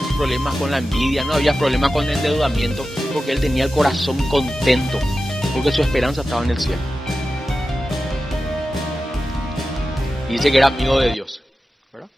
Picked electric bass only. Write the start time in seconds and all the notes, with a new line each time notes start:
0.10 C2
0.52 F2
0.92 D#2
1.33 C2
1.53 C2
1.73 F2
1.94 C2
2.14 F#2
2.35 C2
2.55 G2
3.37 C2
3.78 F2
4.19 D#2
4.60 C2
4.81 C2
5.01 G2
5.43 C2
6.25 D#2
6.66 C2
7.07 C2
7.49 C2
7.69 C2
7.90 C2
8.10 D2
8.31 D#2
8.73 D#2
9.14 D#2
9.35 D#2
9.57 D#2
9.76 D#2
9.97 C2
10.39 C2
10.79 C2
11.00 C2